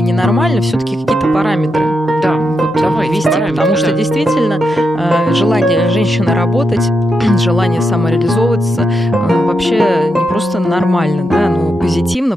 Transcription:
Already playing: A#2 C#4 A#4
0.23 A#2
0.74 C3
1.08 C#3 C5
1.23 D#3 D#4 F#4
1.74 D#3 A#4
2.08 A#4
2.24 D#3 F#4
2.59 C5
2.74 D#3 A#4
3.24 D#3 D#5
3.60 C#5
3.75 D#3
4.11 A#4
4.26 D#3 C5
4.61 A#4
4.76 D#3 A#4
5.11 C5
5.26 A#2 C#4 F4
5.62 C#5
5.77 A#2
6.27 A#2 G#4
6.76 A#2
7.12 G#4
7.27 A#2
7.62 G#4
7.77 A#2
8.12 F4
8.28 A#2 G#4
8.78 A#2
9.12 G#2 C5
9.29 F#3 C#4 F4 A#4
9.65 F4
9.80 F#3 A#4
10.15 C5
10.30 F#3
10.65 F4
10.80 F#3
11.30 F2 C4 F4 G#4
11.80 F2

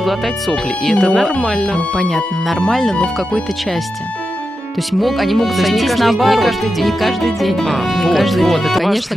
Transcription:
Already playing: A2 F#4 A4
0.18 D2 D5
0.57 F#4 B4 G#5
0.96 F#4 B4 F#5
1.35 E2 G#5
1.73 E4 B4 C#6
2.13 E4 B4 B5
2.51 F#2 C#4 A4 A5
2.92 D2 D4 B4 B5
3.03 F#5
3.31 E2 D4 B4 G#5
3.74 A2 A5
4.15 E4 A4
4.37 D4
4.57 C#4 A4
4.79 E4
4.99 C#2 C#4 C#5
5.39 F#2 F#4 F#5
5.79 E2 E4 E5
5.83 E4
5.99 G#2 G#4 G#5
6.20 A2 A4 A5
6.40 F#2 F#4 F#5
6.60 G#2 G#4 G#5
6.79 E2 E4 E5
6.99 F#2 F#4 F#5
7.19 E2 E4 E5
7.39 F#2 A3 C#4 C#5
7.58 E4 E5
7.78 C#4 F#4 F#5
7.99 B3
8.19 G#2 C#4 C#5
8.39 E4 E5
8.58 A2 A3 F#4 F#5

